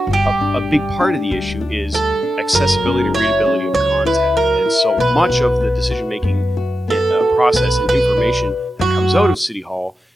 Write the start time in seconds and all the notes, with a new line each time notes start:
Already playing: F#4
0.07 G1 G3
0.13 G4
0.39 G1 D4
0.72 G3
1.00 D4
1.31 D2 G3
1.61 D4
1.93 G3 A4
2.23 D4
2.53 F#1 F#3 A#4
2.83 F#1 C#4
3.14 E4 C#5
3.46 C#4
3.74 C#2 F#3 C#5
4.05 E4 B4
4.37 F#3 A#4
4.65 E4
4.97 B1 B3 B4
5.29 B1 F#4
5.60 B3
5.91 F#4
6.22 F#2 B3
6.57 F#4
6.88 B3 A4
7.20 F#4
7.53 B1 B3 B4
7.86 B1 B4
8.17 F#4 B4 D5
8.79 F#2 F#3 F#4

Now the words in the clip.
a, a big part of the issue is accessibility and readability of content. And so much of the decision making uh, process and information that comes out of City Hall